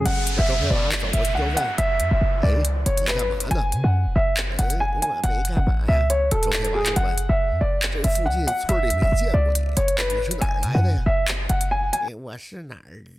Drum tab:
HH |x-x-----x-xx--x-|x-x-----x-xxxx-x|x-x-----x-xx--x-|x-x-----x-xxxx-x|
CP |--------x-------|------------x---|--------x-------|------------x--x|

HH |x-x-----x-xx--x-|x-x-----x-xxxx-x|x-x-----x-xx--x-|
CP |--------x-------|------------x---|--------x-------|